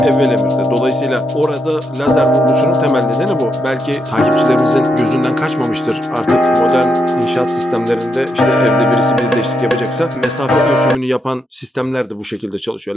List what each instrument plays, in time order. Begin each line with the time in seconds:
Already playing: grand piano C3 C4 G5
0.00 grand piano D#4 A#4 D5
0.11 shaker
0.24 shaker
0.38 shaker
0.50 shaker
0.64 shaker
0.76 shaker
0.90 shaker
1.03 shaker
1.16 shaker
1.29 shaker
1.43 shaker
1.55 shaker
1.69 shaker
1.82 shaker
1.95 shaker
2.06 grand piano C3 C4 D#4 A#4 D5, shaker
2.17 grand piano D#5
2.22 shaker
2.34 shaker
2.48 shaker
2.60 shaker
2.74 shaker
2.87 shaker
3.01 shaker
3.13 shaker
3.27 shaker
3.40 shaker
3.53 shaker
3.66 shaker
3.80 shaker
3.92 shaker
4.06 shaker
4.17 grand piano D#3 C#4 F4 F#4 D#5, shaker
4.32 shaker
4.45 shaker
4.58 shaker
4.71 shaker
4.84 shaker
4.97 shaker
5.11 shaker
5.23 shaker
5.37 shaker
5.50 shaker
5.64 shaker
5.76 shaker
5.90 shaker
6.02 shaker
6.16 shaker
6.28 grand piano F3 C4 G4 G#4 D#5, shaker
6.43 shaker
6.55 shaker
6.69 shaker
6.81 shaker
6.95 shaker
7.08 shaker
7.22 shaker
7.34 shaker
7.48 shaker
7.61 shaker
7.74 shaker
7.87 shaker
8.01 shaker
8.13 shaker
8.27 shaker
8.38 grand piano C3 C4 D#4 A#4 D5, shaker
8.53 shaker
8.66 shaker
8.80 shaker
8.92 shaker
9.06 shaker
9.18 cross-stick, shaker
9.32 cross-stick, shaker
9.45 shaker
9.58 shaker
9.71 cross-stick, shaker
9.85 shaker
9.97 shaker
10.11 shaker
10.23 cross-stick, shaker
10.37 shaker
10.49 grand piano C3 C4 D#4 A#4 C5, shaker
10.59 grand piano D5
10.64 shaker
10.76 shaker
10.90 cross-stick, shaker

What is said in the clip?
evvel emirde. Dolayısıyla orada lazer vurgusunun temel nedeni bu. Belki takipçilerimizin gözünden kaçmamıştır artık modern inşaat sistemlerinde işte evde birisi bir değişiklik yapacaksa mesafe ölçümünü yapan sistemler de bu şekilde çalışıyor.